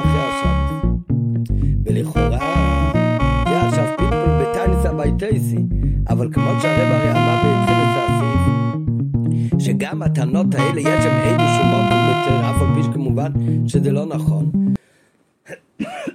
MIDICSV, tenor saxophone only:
0, 0, Header, 1, 2, 480
1, 0, Start_track
1, 0, Tempo, 527241
1, 34, Time_signature, 4, 2, 24, 8
1, 13435, End_track
2, 0, Start_track
2, 0, Title_t, "Tenor saxophone"
2, 0, Program_c, 0, 66
2, 0, Note_on_c, 0, 61, 93
2, 855, Note_off_c, 0, 61, 0
2, 1964, Note_on_c, 0, 58, 80
2, 2070, Note_off_c, 0, 58, 0
2, 2186, Note_on_c, 0, 61, 94
2, 2638, Note_off_c, 0, 61, 0
2, 2674, Note_on_c, 0, 63, 89
2, 2899, Note_off_c, 0, 63, 0
2, 2903, Note_on_c, 0, 61, 90
2, 3133, Note_off_c, 0, 61, 0
2, 3145, Note_on_c, 0, 65, 97
2, 3374, Note_off_c, 0, 65, 0
2, 3383, Note_on_c, 0, 63, 86
2, 3614, Note_off_c, 0, 63, 0
2, 3617, Note_on_c, 0, 61, 80
2, 3737, Note_off_c, 0, 61, 0
2, 3742, Note_on_c, 0, 58, 83
2, 4675, Note_off_c, 0, 58, 0
2, 5797, Note_on_c, 0, 61, 83
2, 6020, Note_off_c, 0, 61, 0
2, 6037, Note_on_c, 0, 63, 97
2, 6483, Note_off_c, 0, 63, 0
2, 6503, Note_on_c, 0, 65, 110
2, 6954, Note_off_c, 0, 65, 0
2, 6985, Note_on_c, 0, 65, 106
2, 7472, Note_on_c, 0, 61, 84
2, 7485, Note_off_c, 0, 65, 0
2, 7952, Note_off_c, 0, 61, 0
2, 9639, Note_on_c, 0, 61, 86
2, 9745, Note_off_c, 0, 61, 0
2, 9881, Note_on_c, 0, 63, 113
2, 10321, Note_off_c, 0, 63, 0
2, 10362, Note_on_c, 0, 65, 110
2, 10802, Note_off_c, 0, 65, 0
2, 10839, Note_on_c, 0, 65, 114
2, 11280, Note_off_c, 0, 65, 0
2, 11311, Note_on_c, 0, 61, 77
2, 11755, Note_off_c, 0, 61, 0
2, 13435, End_track
0, 0, End_of_file